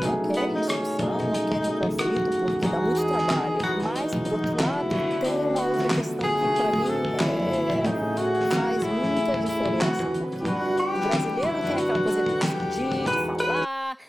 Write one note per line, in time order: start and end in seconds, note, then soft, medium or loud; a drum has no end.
0.00 0.48 B1 medium
0.00 0.99 B2 medium
0.00 0.02 A3 medium
0.00 0.94 A3 medium
0.00 0.03 C#4 medium
0.00 0.95 C#4 medium
0.00 0.04 D#4 medium
0.00 2.64 F#4 medium
0.00 kick medium
0.00 closed hi-hat medium
0.04 0.95 D#4 medium
0.04 0.96 G#4 loud
0.34 0.44 B3 medium
0.34 closed hi-hat medium
0.54 0.69 D#4 medium
0.54 muted upright bass stroke soft
0.54 cross-stick soft
0.68 0.99 C#4 medium
0.68 cross-stick loud
0.68 closed hi-hat medium
0.88 cross-stick soft
0.99 1.17 B1 medium
0.99 1.61 B2 medium
0.99 1.61 A3 medium
0.99 1.62 C#4 medium
0.99 1.93 D#4 medium
0.99 1.62 D#4 medium
0.99 1.63 G#4 medium
0.99 kick medium
0.99 closed hi-hat soft
1.19 1.31 B2 medium
1.19 cross-stick soft
1.19 closed hi-hat soft
1.33 1.62 B1 medium
1.33 closed hi-hat medium
1.52 kick medium
1.64 2.57 B2 medium
1.64 2.57 A3 soft
1.64 2.58 C#4 medium
1.64 2.58 D#4 medium
1.64 1.74 G#4 medium
1.64 closed hi-hat medium
1.74 2.62 A4 medium
1.83 1.96 C#2 medium
1.83 kick medium
1.98 2.60 F#4 medium
1.98 cross-stick loud
1.98 closed hi-hat medium
2.17 2.29 D#2 medium
2.17 kick medium
2.31 2.60 F2 medium
2.31 closed hi-hat medium
2.48 kick medium
2.48 closed hi-hat soft
2.61 3.21 E2 medium
2.61 3.54 E3 medium
2.61 4.89 E3 medium
2.61 4.89 G#3 medium
2.61 3.55 D#4 medium
2.61 7.81 F#4 medium
2.61 3.55 F#4 medium
2.61 3.56 G#4 loud
2.61 4.89 D#5 medium
2.61 kick loud
2.61 closed hi-hat medium
2.66 2.99 F#4 medium
2.95 3.62 G#4 loud
2.95 closed hi-hat medium
3.13 closed hi-hat soft
3.18 snare soft
3.30 snare loud
3.30 clap medium
3.30 closed hi-hat medium
3.59 4.83 E3 medium
3.59 4.84 D#4 medium
3.59 4.84 F#4 medium
3.59 3.77 F#4 medium
3.59 4.85 B4 medium
3.59 muted upright bass stroke medium
3.59 kick loud
3.59 closed hi-hat medium
3.80 3.92 D#2 medium
3.80 snare soft
3.80 closed hi-hat soft
3.94 4.62 D#4 medium
3.94 muted upright bass stroke soft
3.94 closed hi-hat medium
4.13 4.42 B1 medium
4.13 kick medium
4.25 closed hi-hat medium
4.44 kick medium
4.59 5.27 E4 medium
4.59 muted upright bass stroke soft
4.59 snare loud
4.59 clap medium
4.59 closed hi-hat medium
4.78 4.90 C#2 medium
4.90 5.78 D2 medium
4.90 5.68 D3 medium
4.90 7.82 D3 medium
4.90 9.76 A3 medium
4.90 5.69 A3 medium
4.90 7.82 B3 medium
4.90 5.70 B3 medium
4.90 5.70 F#4 medium
4.90 kick loud
4.90 crash medium
5.11 closed hi-hat soft
5.24 5.60 D4 medium
5.24 closed hi-hat medium
5.56 5.97 F#4 medium
5.56 closed hi-hat medium
5.74 6.35 D3 medium
5.74 6.36 A3 medium
5.74 6.36 B3 medium
5.74 closed hi-hat soft
5.79 5.82 F4 medium
5.79 snare soft
5.85 6.40 F#4 medium
5.90 snare loud
5.90 clap medium
5.90 closed hi-hat medium
6.20 6.90 G#4 loud
6.20 muted upright bass stroke medium
6.20 kick loud
6.20 open hi-hat soft
6.39 6.53 B1 medium
6.39 6.83 D3 medium
6.39 6.84 A3 medium
6.39 6.85 B3 medium
6.39 6.85 F#4 medium
6.55 muted upright bass stroke soft
6.55 closed hi-hat medium
6.73 7.02 A1 medium
6.73 kick medium
6.85 7.78 D3 medium
6.85 7.79 A3 medium
6.85 7.80 B3 medium
6.85 7.23 A4 medium
6.85 closed hi-hat medium
6.90 7.80 G#5 medium
7.05 kick medium
7.20 7.85 E4 medium
7.20 muted upright bass stroke soft
7.20 snare loud
7.20 clap loud
7.20 closed hi-hat medium
7.39 7.51 F#1 medium
7.53 closed hi-hat medium
7.70 7.83 A#1 medium
7.70 kick medium
7.70 closed hi-hat soft
7.83 8.43 A1 medium
7.83 8.76 A2 loud
7.83 9.78 C#3 medium
7.83 10.43 E3 loud
7.83 8.77 A3 medium
7.83 8.77 C#4 medium
7.83 8.19 D#4 medium
7.83 9.78 G#4 medium
7.83 kick loud
7.83 closed hi-hat medium
7.87 7.93 G4 medium
7.94 8.81 G#4 loud
8.17 8.85 F#4 loud
8.17 closed hi-hat medium
8.35 closed hi-hat soft
8.40 snare soft
8.52 snare loud
8.52 clap medium
8.52 closed hi-hat medium
8.81 9.80 A2 medium
8.81 9.80 A3 medium
8.81 9.81 C#4 medium
8.81 9.48 E4 loud
8.81 muted upright bass stroke soft
8.81 kick loud
8.81 open hi-hat soft
8.85 8.91 G4 medium
8.91 9.85 G#4 medium
9.02 9.14 G#1 medium
9.02 snare soft
9.16 muted upright bass stroke soft
9.16 closed hi-hat medium
9.34 9.63 E2 medium
9.34 kick medium
9.46 9.78 E4 medium
9.46 closed hi-hat medium
9.65 kick medium
9.79 10.00 D2 loud
9.79 10.45 C3 medium
9.79 10.41 D3 medium
9.79 10.45 F#3 medium
9.79 10.42 C4 medium
9.79 10.42 E4 medium
9.79 10.17 F#4 loud
9.79 10.43 F#4 medium
9.79 13.03 B4 medium
9.79 10.43 B4 medium
9.79 snare loud
9.79 clap loud
9.79 closed hi-hat medium
9.99 10.12 E2 medium
9.99 kick medium
10.14 closed hi-hat medium
10.32 10.45 G#1 medium
10.32 closed hi-hat soft
10.40 10.48 G4 medium
10.44 11.04 G1 loud
10.44 13.04 D3 medium
10.44 10.92 G3 medium
10.44 13.04 G3 medium
10.44 10.93 D4 medium
10.44 10.94 F#4 medium
10.44 10.79 F#4 loud
10.44 13.67 F#5 loud
10.44 kick loud
10.44 closed hi-hat medium
10.48 10.94 B4 loud
10.77 11.46 G4 loud
10.77 closed hi-hat medium
10.95 11.56 G3 medium
10.95 11.57 D4 medium
10.95 11.58 F#5 medium
10.95 closed hi-hat soft
11.00 11.58 B4 medium
11.00 snare soft
11.13 snare loud
11.13 clap medium
11.13 closed hi-hat medium
11.42 11.79 E4 loud
11.42 muted upright bass stroke soft
11.42 kick loud
11.42 closed hi-hat medium
11.61 11.75 F#1 medium
11.61 12.05 G3 medium
11.61 12.06 D4 medium
11.61 12.07 F#4 medium
11.61 snare soft
11.61 closed hi-hat soft
11.65 12.07 B4 medium
11.77 12.44 F#4 loud
11.77 muted upright bass stroke soft
11.77 closed hi-hat medium
11.95 12.24 D2 medium
11.95 kick medium
12.07 13.00 G3 medium
12.07 13.01 D4 medium
12.07 13.01 F#5 medium
12.07 closed hi-hat medium
12.12 13.02 A4 medium
12.26 kick medium
12.26 closed hi-hat soft
12.42 13.07 G4 loud
12.42 snare loud
12.42 clap loud
12.42 closed hi-hat medium
12.60 12.73 E2 medium
12.60 kick medium
12.75 13.07 F1 medium
12.75 closed hi-hat medium
12.92 kick medium
12.92 closed hi-hat soft
13.05 13.65 E1 medium
13.05 13.67 E3 medium
13.05 13.67 G#3 medium
13.05 13.67 D#4 medium
13.05 13.67 F#4 medium
13.05 13.67 G#4 medium
13.05 13.22 B4 loud
13.05 kick loud
13.05 closed hi-hat medium
13.39 13.67 B4 loud
13.39 closed hi-hat medium
13.56 closed hi-hat soft
13.61 snare soft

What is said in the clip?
não querem discussão, não querem conflito, porque dá muito trabalho. Mas, por outro lado, tem uma outra questão que para mim é, faz muita diferença, porque o brasileiro brasileiro tem aquela coisa de discutir, de falar,